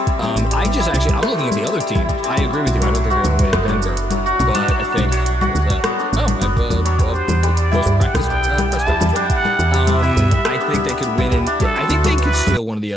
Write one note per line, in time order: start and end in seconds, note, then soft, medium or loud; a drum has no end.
0.00 1.22 A3 medium
0.00 0.22 C4 loud
0.00 1.20 D4 medium
0.00 0.80 E4 medium
0.07 0.50 G3 medium
0.07 kick loud
0.07 closed hi-hat soft
0.07 shaker soft
0.22 1.37 C4 medium
0.22 low conga medium
0.22 shaker soft
0.36 0.88 A1 loud
0.36 shaker medium
0.51 1.08 G3 loud
0.51 closed hi-hat medium
0.51 shaker soft
0.65 closed hi-hat soft
0.65 low conga medium
0.65 shaker soft
0.80 1.95 E4 loud
0.80 shaker soft
0.94 1.15 C2 medium
0.94 shaker medium
1.09 1.79 G3 medium
1.09 kick loud
1.09 closed hi-hat medium
1.09 low conga medium
1.09 shaker soft
1.22 5.66 A3 medium
1.22 cross-stick medium
1.22 closed hi-hat soft
1.22 shaker soft
1.38 2.24 C4 medium
1.38 shaker soft
1.51 low conga medium
1.51 shaker medium
1.67 closed hi-hat medium
1.67 shaker soft
1.80 2.07 G3 medium
1.80 closed hi-hat soft
1.80 shaker soft
1.95 5.43 E4 loud
1.95 kick loud
1.95 low conga medium
1.95 shaker soft
2.09 2.43 G3 loud
2.09 kick medium
2.09 shaker medium
2.24 3.59 C4 loud
2.24 closed hi-hat medium
2.24 shaker soft
2.37 2.81 F#3 medium
2.37 kick loud
2.37 closed hi-hat soft
2.37 low conga medium
2.37 shaker soft
2.53 3.68 D4 medium
2.53 shaker soft
2.67 3.19 B1 loud
2.67 shaker medium
2.82 3.38 F#3 loud
2.82 closed hi-hat medium
2.82 low conga medium
2.82 shaker soft
2.95 closed hi-hat soft
2.95 shaker soft
3.10 4.25 F#4 loud
3.10 shaker soft
3.24 3.46 D2 medium
3.24 low conga medium
3.24 shaker medium
3.39 4.10 F#3 medium
3.39 kick loud
3.39 closed hi-hat medium
3.39 shaker soft
3.53 4.34 F#1 loud
3.53 5.84 B3 medium
3.53 kick medium
3.53 cross-stick medium
3.53 closed hi-hat soft
3.53 shaker soft
3.68 4.54 D4 medium
3.68 low conga medium
3.68 shaker soft
3.82 shaker medium
3.97 closed hi-hat medium
3.97 shaker soft
4.11 4.38 F#3 medium
4.11 closed hi-hat soft
4.11 low conga medium
4.11 shaker soft
4.26 5.41 F#4 loud
4.26 shaker soft
4.39 4.51 B1 loud
4.39 4.67 F#3 loud
4.39 shaker medium
4.55 4.82 D4 loud
4.55 closed hi-hat medium
4.55 low conga medium
4.55 shaker soft
4.68 5.10 F#3 medium
4.68 kick loud
4.68 closed hi-hat soft
4.68 shaker soft
4.83 5.99 D4 medium
4.83 shaker soft
4.97 5.49 B1 loud
4.97 low conga medium
4.97 shaker medium
5.12 5.69 F#3 loud
5.12 closed hi-hat medium
5.12 shaker soft
5.26 closed hi-hat soft
5.26 shaker soft
5.41 7.05 F#4 loud
5.41 low conga medium
5.41 shaker soft
5.55 5.77 D2 medium
5.55 shaker medium
5.70 6.84 F#3 medium
5.70 kick loud
5.70 closed hi-hat medium
5.70 shaker soft
5.84 6.41 B3 medium
5.84 cross-stick medium
5.84 closed hi-hat soft
5.84 low conga medium
5.84 shaker soft
5.99 6.56 D4 medium
5.99 shaker soft
6.13 6.34 A1 medium
6.13 shaker medium
6.28 closed hi-hat medium
6.28 low conga medium
6.28 shaker soft
6.41 6.63 F#1 medium
6.41 8.14 B3 medium
6.41 closed hi-hat soft
6.41 shaker soft
6.56 6.70 D4 medium
6.56 kick loud
6.56 shaker soft
6.70 7.22 E2 medium
6.70 7.13 D4 medium
6.70 kick medium
6.70 low conga medium
6.70 shaker medium
6.85 7.04 F#3 loud
6.85 closed hi-hat medium
6.85 shaker soft
6.93 7.01 D5 medium
6.99 7.42 G3 medium
6.99 7.56 C5 loud
6.99 kick loud
6.99 closed hi-hat soft
6.99 shaker soft
7.14 8.29 D4 medium
7.14 shaker soft
7.28 7.80 E2 loud
7.28 low conga medium
7.28 shaker medium
7.43 7.99 G3 loud
7.43 closed hi-hat medium
7.43 shaker soft
7.57 8.02 D5 medium
7.57 closed hi-hat soft
7.57 shaker soft
7.71 8.86 E4 medium
7.71 low conga medium
7.71 shaker soft
7.86 8.08 G2 medium
7.86 djembe bass medium
7.86 shaker medium
8.01 8.56 G3 medium
8.01 8.16 F#5 loud
8.01 kick loud
8.01 closed hi-hat medium
8.01 shaker soft
8.14 8.95 B1 loud
8.14 10.44 B3 medium
8.14 8.73 G5 loud
8.14 kick medium
8.14 cross-stick medium
8.14 closed hi-hat soft
8.14 low conga medium
8.14 djembe bass medium
8.14 shaker soft
8.29 9.15 D4 medium
8.29 djembe slap medium
8.29 djembe tone medium
8.29 shaker soft
8.44 shaker medium
8.58 8.99 G3 medium
8.58 closed hi-hat medium
8.58 low conga medium
8.58 shaker soft
8.72 9.17 A5 loud
8.72 closed hi-hat soft
8.72 shaker soft
8.86 10.02 E4 medium
8.86 djembe tone medium
8.86 djembe bass medium
8.86 shaker soft
9.00 9.13 E2 loud
9.00 9.28 G3 medium
9.00 low conga medium
9.00 shaker medium
9.15 9.44 D4 loud
9.15 9.29 G5 loud
9.15 closed hi-hat medium
9.15 shaker soft
9.29 9.72 G3 medium
9.29 9.89 F#5 loud
9.29 kick loud
9.29 closed hi-hat soft
9.29 shaker soft
9.45 10.60 D4 medium
9.45 low conga medium
9.45 shaker soft
9.59 10.11 E2 loud
9.59 shaker medium
9.74 10.30 G3 loud
9.74 closed hi-hat soft
9.74 djembe slap soft
9.74 shaker soft
9.87 11.03 E5 loud
9.87 closed hi-hat soft
9.87 low conga medium
9.87 shaker soft
10.02 11.18 E4 medium
10.02 shaker soft
10.16 10.39 G2 medium
10.16 djembe bass medium
10.16 shaker medium
10.31 10.88 G3 medium
10.31 kick loud
10.31 closed hi-hat medium
10.31 low conga medium
10.31 shaker soft
10.45 11.82 B3 medium
10.45 cross-stick medium
10.45 closed hi-hat soft
10.45 shaker soft
10.60 11.47 D4 medium
10.60 shaker soft
10.74 djembe tone medium
10.74 low conga medium
10.74 shaker medium
10.89 11.30 G3 medium
10.89 closed hi-hat medium
10.89 djembe tone soft
10.89 shaker soft
11.03 closed hi-hat soft
11.03 shaker soft
11.18 12.57 E4 medium
11.18 kick loud
11.18 djembe tone medium
11.18 low conga medium
11.18 shaker soft
11.31 11.66 G3 loud
11.31 kick medium
11.31 djembe tone medium
11.31 djembe bass medium
11.31 shaker medium
11.47 12.33 D4 loud
11.47 closed hi-hat medium
11.47 djembe slap soft
11.47 shaker soft
11.60 12.03 F#3 medium
11.60 12.15 A4 loud
11.60 kick loud
11.60 closed hi-hat soft
11.60 low conga medium
11.60 shaker soft
11.76 12.57 C4 medium
11.76 shaker soft
11.90 12.42 D2 loud
11.90 shaker medium
12.04 12.57 F#3 loud
12.04 closed hi-hat medium
12.04 low conga medium
12.04 shaker soft
12.18 12.57 B4 loud
12.18 closed hi-hat soft
12.18 shaker soft
12.33 12.57 D4 loud
12.33 shaker soft
12.47 12.57 F#2 medium
12.47 low conga medium
12.47 djembe bass medium
12.47 shaker medium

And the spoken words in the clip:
Um, I just actually I'm looking at the other teams. I agree with you. I don't think they're going to win in Denver, but I think what is that? Oh, I have a, a post practice uh, press conference right now. Um, I think they could win, and I think they could steal one of the